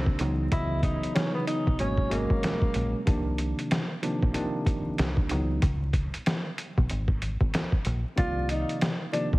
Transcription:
Already playing: C2 C3 D#3 F3 A#3 D4
0.06 kick
0.19 C#2 C#3 E3 F#3 B3 D#4, closed hi-hat
0.51 C#2 C#3 E3 F#3 B3 E4 D#5, kick, closed hi-hat
0.83 D#4, kick, closed hi-hat
1.03 closed hi-hat
1.14 C#3 E3 F#3 B3 C#4 D#4, snare, closed hi-hat
1.34 B3
1.47 D#4, closed hi-hat
1.67 B1, kick
1.79 G#1 B2 F#3 G#3 A#3 C#4, closed hi-hat
1.98 kick
2.09 B2 F#3 G#3 A#3 C#4, closed hi-hat
2.30 G#1, kick
2.43 snare, closed hi-hat
2.62 kick
2.74 A#1, closed hi-hat
3.05 C2 C3 D#3 F3 A#3 D4, kick, closed hi-hat
3.38 closed hi-hat
3.59 closed hi-hat
3.71 snare, closed hi-hat
4.02 C3 D#3 F3 A#3 D4, closed hi-hat
4.22 A#1, kick
4.34 C3 D#3 F3 A#3 D4, closed hi-hat
4.66 kick, closed hi-hat
4.98 C2, snare, closed hi-hat
5.17 kick
5.29 C#2 C#3 E3 F#3 B3 D#4, closed hi-hat
5.62 C#2, kick, closed hi-hat
5.93 kick, closed hi-hat
6.14 closed hi-hat
6.26 snare, closed hi-hat
6.58 closed hi-hat
6.78 B1, kick
6.90 G#1, closed hi-hat
7.08 kick
7.22 closed hi-hat
7.41 G#1, kick
7.54 snare, closed hi-hat
7.72 kick
7.85 A#1, closed hi-hat
8.16 C2 C3 D#3 F3 A#3 F4 D5, kick, closed hi-hat
8.49 D#4, closed hi-hat
8.69 closed hi-hat
8.81 snare, closed hi-hat
9.13 C3 D#3 F3 A#3 D4, closed hi-hat
9.33 A#1, kick

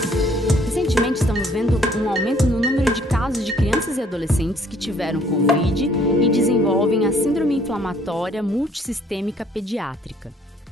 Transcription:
Already playing: G3 D4 F4 A4 A#4
0.02 closed hi-hat
0.50 kick, closed hi-hat
0.88 kick
0.97 cross-stick, closed hi-hat
1.21 kick, closed hi-hat
1.35 C5, claves
1.44 closed hi-hat
1.68 kick
1.83 cross-stick, closed hi-hat
1.92 closed hi-hat
2.16 claves
2.39 kick, closed hi-hat
2.63 claves
2.78 kick
2.87 cross-stick, closed hi-hat
3.11 kick, closed hi-hat
3.35 closed hi-hat
3.49 claves
3.58 kick
3.73 cross-stick, closed hi-hat
3.82 closed hi-hat
4.30 G3, kick
4.39 D4
4.45 F4
4.51 A4
4.59 A#4
5.49 snare
5.64 kick

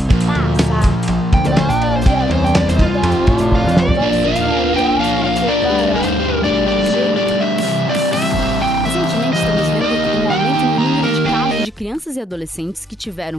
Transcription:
Already playing: C2
0.09 A#1 A#2 F3, kick, ride
0.13 A#3
0.35 D2, ride
0.59 snare, ride
0.84 kick, ride
1.08 A#1, ride
1.33 D2 G5, kick, ride
1.44 D2 D5
1.57 C5, snare, ride
1.68 A#1 G5
1.82 D5, ride
1.96 C5
2.05 C2 C3 G3 G5, kick, ride
2.09 C4
2.19 D5, snare
2.30 E2 C5, ride
2.44 G5
2.55 D5, snare, ride
2.68 C5
2.79 F4, kick, ride
3.02 F2 C3, ride
3.06 F3
3.27 A2, kick, ride
3.40 A2
3.52 F5, kick
3.64 F2
3.77 D5, snare
3.88 floor tom
3.99 A#2 F3 A#3 D4 F4 A#4
4.24 A#3 D4 F4 A#4 F5
4.49 A#3 D4 F4 A#4
4.73 A#3 D4 F4 A#4 G5
4.97 A#2 F3 A#3 D4 F4 A#4 F5
5.21 A#3 D4 F4 A#4 F5
5.45 A#3 D4 F4 A#4 D5
5.70 G3 A3 D4 G4
5.93 G3 A3 D4 G4 C5
6.19 A3 D4 G4
6.42 G3 A3 D4 G4 D5
6.66 A3 D4 G4 D5
6.90 G3 A3 D4 G4
7.15 A3 D4 G4 D5
7.39 G3 A3 D4 G4 E5
7.62 E3 G3 C4 G4
7.67 C3
7.87 C3 E3 G3 C4 G4 D5
8.11 G3 C4 G4 E5
8.36 E3 G3 C4 G4
8.60 G3 C4 G4 G5
8.84 C3 E3 G3 C4 G4 E5
9.09 G3 C4 G4
9.32 E3 G3 C4 G4 D#5
9.57 D#3 A#3 D#4 G4
9.80 D#3 A#3 D#4 G4 D#5
10.04 A#3 D#4 G4
10.29 D#3 A#3 D#4 G4 G5
10.53 A#3 D#4 G4
10.77 D#3 A#3 D#4 G4 A#5
11.03 A#3 D#4 G4 A#4
11.26 D#3 A#3 D#4 G4 G5
11.51 D#5

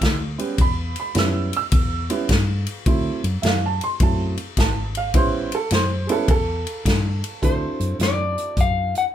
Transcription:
Already playing: E6
0.01 D2, kick, snare, ride
0.38 G3 B3 C#4 G4, ride
0.58 E2 B5, kick, ride
0.96 ride
1.00 B5
1.14 F#2 G3 B3 C#4 E4, snare, ride
1.19 E6
1.53 E6, ride
1.72 E2, kick, ride
2.10 G3 B3 C#4 E4, ride
2.29 G2, kick, snare, ride
2.67 ride
2.86 D2 F#3 A3 C4 E4, kick, ride
3.24 F#2, ride
3.42 F#2 E5, snare, ride
3.47 F5
3.66 A5
3.81 C6, ride
4.00 F#2 F#3 A3 C4 E4 A5, kick, ride
4.37 ride
4.57 G#1 A5, kick, snare, ride
4.95 F5, ride
5.14 A1 G3 B3 C#4 E4 C5, kick, ride
5.52 A4, ride
5.71 F#2 C5, snare, ride
6.07 G3 B3 C#4 E4 G#4, ride
6.12 A4
6.27 E2 G#4 A4, kick, ride
6.67 ride
6.85 G2, kick, snare, ride
7.24 ride
7.42 D2 F#3 C4 D4 E4 A4 C5, kick, closed hi-hat
7.80 F#2, closed hi-hat
7.99 F#2 D5, snare, closed hi-hat
8.38 closed hi-hat
8.57 F#2 F5, kick, closed hi-hat
8.95 F#5, closed hi-hat

